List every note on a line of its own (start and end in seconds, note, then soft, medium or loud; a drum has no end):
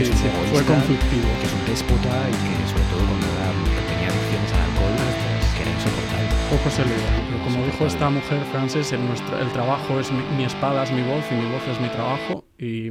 0.00 0.12 B1 medium
0.00 0.11 D3 medium
0.00 0.11 A3 medium
0.00 0.11 D4 loud
0.12 0.28 C2 loud
0.12 0.33 C3 loud
0.12 0.34 G3 loud
0.12 0.34 C4 loud
0.12 kick loud
0.12 crash medium
0.34 0.50 C2 medium
0.34 0.55 C3 medium
0.34 0.57 G3 medium
0.34 0.56 C4 medium
0.34 crash medium
0.56 0.73 C2 medium
0.56 0.78 C3 medium
0.56 0.80 G3 medium
0.56 0.80 C4 loud
0.56 snare loud
0.56 crash medium
0.79 0.95 C2 medium
0.79 1.00 C3 medium
0.79 1.01 G3 medium
0.79 1.01 C4 medium
0.79 crash medium
1.01 1.32 C2 medium
1.01 1.21 C3 medium
1.01 1.22 G3 loud
1.01 1.23 C4 loud
1.01 kick loud
1.01 crash medium
1.22 1.43 C3 loud
1.22 1.43 G3 medium
1.22 1.44 C4 loud
1.22 kick medium
1.22 crash medium
1.44 1.60 E2 loud
1.44 1.65 C3 medium
1.44 1.66 G3 medium
1.44 1.67 C4 loud
1.44 snare loud
1.44 crash medium
1.66 1.83 C2 medium
1.66 1.87 C3 medium
1.66 1.88 G3 medium
1.66 1.88 C4 loud
1.66 crash medium
1.88 2.05 G1 medium
1.88 2.09 G2 loud
1.88 2.09 D3 loud
1.88 2.10 G3 loud
1.88 kick loud
1.88 crash medium
2.10 2.26 G1 medium
2.10 2.31 G2 medium
2.10 2.32 D3 medium
2.10 2.32 G3 medium
2.10 crash medium
2.32 2.49 G1 medium
2.32 2.53 G2 loud
2.32 2.53 D3 loud
2.32 2.54 G3 loud
2.32 snare loud
2.32 crash loud
2.54 2.71 G1 medium
2.54 2.75 G2 medium
2.54 2.76 D3 medium
2.54 2.76 G3 medium
2.54 crash medium
2.76 3.09 G1 loud
2.76 2.97 G2 loud
2.76 2.98 D3 medium
2.76 2.98 G3 loud
2.76 kick loud
2.76 crash medium
2.98 3.18 G2 loud
2.98 3.20 D3 loud
2.98 3.20 G3 loud
2.98 kick medium
2.98 crash medium
3.20 3.37 B1 loud
3.20 3.41 G2 loud
3.20 3.42 D3 loud
3.20 3.42 G3 loud
3.20 snare loud
3.20 crash medium
3.42 3.59 G1 medium
3.42 3.64 G2 medium
3.42 3.64 D3 medium
3.42 3.64 G3 medium
3.42 crash medium
3.65 3.81 A1 loud
3.65 3.87 A2 loud
3.65 3.88 E3 loud
3.65 3.88 A3 loud
3.65 kick loud
3.65 crash medium
3.87 4.03 A1 loud
3.87 4.09 A2 loud
3.87 4.10 E3 medium
3.87 4.10 A3 loud
3.87 crash medium
4.09 4.26 A1 loud
4.09 4.31 A2 loud
4.09 4.31 E3 loud
4.09 4.32 A3 loud
4.09 snare loud
4.09 crash medium
4.31 4.48 A1 medium
4.31 4.52 A2 medium
4.31 4.53 E3 loud
4.31 4.53 A3 medium
4.31 crash medium
4.53 4.86 A1 medium
4.53 4.74 A2 loud
4.53 4.76 E3 loud
4.53 4.75 A3 loud
4.53 kick loud
4.53 crash medium
4.76 4.97 A2 loud
4.76 4.99 E3 loud
4.76 4.98 A3 loud
4.76 kick loud
4.76 crash medium
4.98 5.14 C#2 medium
4.98 5.18 A2 loud
4.98 5.20 E3 loud
4.98 5.19 A3 loud
4.98 snare loud
4.98 crash medium
5.19 5.36 A1 loud
5.19 5.40 A2 medium
5.19 5.41 E3 medium
5.19 5.41 A3 loud
5.19 crash medium
5.41 5.58 A1 loud
5.41 5.62 A2 loud
5.41 5.63 E3 loud
5.41 5.64 A3 loud
5.41 kick loud
5.41 crash medium
5.63 5.80 A1 medium
5.63 5.85 A2 medium
5.63 5.85 E3 medium
5.63 5.86 A3 loud
5.63 crash medium
5.86 6.02 A1 medium
5.86 6.07 A2 medium
5.86 6.08 E3 loud
5.86 6.08 A3 loud
5.86 snare loud
5.86 crash medium
6.07 6.23 A1 medium
6.07 6.29 A2 medium
6.07 6.30 E3 medium
6.07 6.31 A3 loud
6.07 crash medium
6.30 6.62 A1 medium
6.30 6.51 A2 medium
6.30 6.52 E3 loud
6.30 6.52 A3 loud
6.30 kick loud
6.30 crash medium
6.52 6.73 A2 medium
6.52 6.73 E3 loud
6.52 6.74 A3 loud
6.52 kick medium
6.52 crash medium
6.74 6.90 C#2 medium
6.74 6.95 A2 medium
6.74 6.96 E3 loud
6.74 6.96 A3 loud
6.74 high tom medium
6.86 snare medium
6.96 7.12 A1 medium
6.96 7.17 A2 medium
6.96 7.18 E3 medium
6.96 7.18 A3 medium
6.96 snare medium
7.08 kick loud
7.18 7.38 C3 loud
7.18 7.40 G3 loud
7.18 7.39 C4 loud
7.39 7.61 C3 medium
7.39 7.62 G3 medium
7.39 7.62 C4 loud
7.62 7.83 C3 loud
7.62 7.85 G3 loud
7.62 7.84 C4 loud
7.84 8.06 C3 medium
7.84 8.07 G3 medium
7.84 8.07 C4 medium
8.07 8.27 C3 medium
8.07 8.28 G3 loud
8.07 8.29 C4 loud
8.29 8.49 C3 loud
8.29 8.50 G3 loud
8.29 8.50 C4 loud
8.50 8.71 C3 medium
8.50 8.72 G3 loud
8.50 8.72 C4 medium
8.73 8.94 C3 loud
8.73 8.94 G3 medium
8.73 8.94 C4 medium
8.94 9.16 G2 medium
8.94 9.16 D3 loud
8.94 9.17 G3 loud
9.17 9.37 G2 medium
9.17 9.37 D3 medium
9.17 9.38 G3 loud
9.38 9.59 G2 loud
9.38 9.60 D3 loud
9.38 9.61 G3 loud
9.60 9.81 G2 loud
9.60 9.82 D3 loud
9.60 9.83 G3 loud
9.82 10.03 G2 medium
9.82 10.04 D3 loud
9.82 10.04 G3 loud
10.04 10.25 G2 loud
10.04 10.26 D3 loud
10.04 10.26 G3 loud
10.26 10.47 G2 medium
10.26 10.47 D3 medium
10.26 10.48 G3 loud
10.48 10.70 G2 medium
10.48 10.70 D3 medium
10.48 10.70 G3 loud
10.71 10.92 A2 loud
10.71 10.93 E3 loud
10.71 10.94 A3 loud
10.93 11.14 A2 medium
10.93 11.15 E3 loud
10.93 11.16 A3 medium
11.15 11.37 A2 medium
11.15 11.37 E3 loud
11.15 11.39 A3 loud
11.38 11.59 A2 medium
11.38 11.60 E3 medium
11.38 11.60 A3 loud
11.60 11.80 A2 medium
11.60 11.81 E3 loud
11.60 11.82 A3 loud
11.82 12.02 A2 loud
11.82 12.03 E3 loud
11.82 12.04 A3 loud
12.03 12.24 A2 medium
12.03 12.25 E3 loud
12.03 12.25 A3 loud
12.25 12.33 A2 medium
12.25 12.33 E3 loud
12.25 12.33 A3 loud